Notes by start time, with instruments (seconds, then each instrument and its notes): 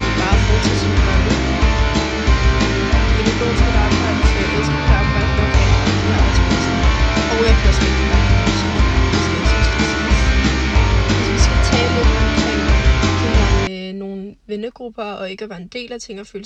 Already playing: overdriven electric guitar C3 G3 C4
0.00 picked electric bass A1, snare
0.17 snare
0.31 picked electric bass G1, overdriven electric guitar G2 D3 G3, kick, crash
0.48 kick, crash
0.64 picked electric bass G1, snare, crash
0.81 picked electric bass F#1, crash
0.96 picked electric bass F1, overdriven electric guitar F2 C3 F3, kick, crash
1.13 picked electric bass F1, kick, crash
1.29 picked electric bass C2, snare, crash
1.46 crash
1.60 picked electric bass D2, overdriven electric guitar D3 A3 D4, kick, crash
1.78 picked electric bass D2, kick, crash
1.94 picked electric bass D2, snare, crash
2.11 picked electric bass D2, crash
2.25 picked electric bass C2, overdriven electric guitar C3 G3, kick, crash
2.29 overdriven electric guitar C4
2.43 picked electric bass C2, kick, crash
2.60 picked electric bass A1, snare, crash
2.76 crash
2.92 picked electric bass G1, overdriven electric guitar G2 D3, kick, crash
2.96 overdriven electric guitar G3
3.08 kick, crash
3.25 picked electric bass G1, snare, crash
3.42 picked electric bass E1, crash
3.57 picked electric bass F1, overdriven electric guitar F2 C3 F3, kick, crash
3.74 picked electric bass F1, kick, crash
3.91 picked electric bass F1, snare, crash
4.07 crash
4.22 picked electric bass D2, overdriven electric guitar D3 A3 D4, kick, snare
4.39 picked electric bass D2, snare
4.55 picked electric bass D2, high tom
4.70 picked electric bass D2, high tom
4.87 picked electric bass C2, overdriven electric guitar C3 G3, kick, mid tom
4.91 overdriven electric guitar C4
5.04 picked electric bass C2, mid tom
5.21 picked electric bass C2, floor tom
5.37 floor tom
5.53 picked electric bass G1, overdriven electric guitar G2 D3 G3, kick, crash
5.70 kick, crash
5.86 picked electric bass G1, snare, crash
6.03 picked electric bass F#1, crash
6.18 picked electric bass F1, overdriven electric guitar F2 C3 F3, kick, crash
6.35 picked electric bass F1, kick, crash
6.50 picked electric bass F1, snare, crash
6.67 crash
6.83 picked electric bass D2, overdriven electric guitar D3 A3, kick, crash
6.88 overdriven electric guitar D4
6.99 picked electric bass D2, kick, crash
7.16 picked electric bass D2, snare, crash
7.31 picked electric bass D2, crash
7.47 picked electric bass C2, overdriven electric guitar C3 G3 C4, kick, crash
7.64 picked electric bass C2, kick, crash
7.80 picked electric bass C2, snare, crash
7.97 crash
8.11 picked electric bass G1, overdriven electric guitar G2 D3 G3, kick, crash
8.30 kick, crash
8.46 picked electric bass G1, snare, crash
8.63 picked electric bass E1, crash
8.77 picked electric bass F1, overdriven electric guitar F2 C3 F3, kick, crash
8.96 picked electric bass F1, kick, crash
9.10 picked electric bass F1, snare, crash
9.29 crash
9.43 picked electric bass D2, overdriven electric guitar D3 A3 D4, kick, crash
9.61 picked electric bass D2, kick, crash
9.77 picked electric bass D2, snare, crash
9.93 picked electric bass D2, crash
10.07 picked electric bass C2, overdriven electric guitar C3 G3 C4, kick
10.12 crash
10.27 picked electric bass C2, kick, crash
10.42 picked electric bass C2, snare, crash
10.60 crash
10.73 picked electric bass G1, overdriven electric guitar G2 D3 G3, kick, crash
10.91 kick, crash
11.07 picked electric bass G1, snare, crash
11.24 picked electric bass G1, crash
11.38 picked electric bass F1, overdriven electric guitar F2 C3, kick, crash
11.42 overdriven electric guitar F3
11.56 picked electric bass F1, kick, crash
11.72 picked electric bass F1, snare, crash
11.87 crash
12.03 picked electric bass D2, overdriven electric guitar D3 A3 D4, kick, crash
12.20 picked electric bass D2, kick, crash
12.37 picked electric bass D2, snare, crash
12.53 picked electric bass D2, crash
12.69 picked electric bass C2, overdriven electric guitar C3 G3 C4, kick, crash
12.85 picked electric bass C2, kick, crash
13.02 picked electric bass F#1, snare, crash
13.18 crash
13.34 picked electric bass G1, overdriven electric guitar G2 D3 G3, kick, crash
13.50 kick, crash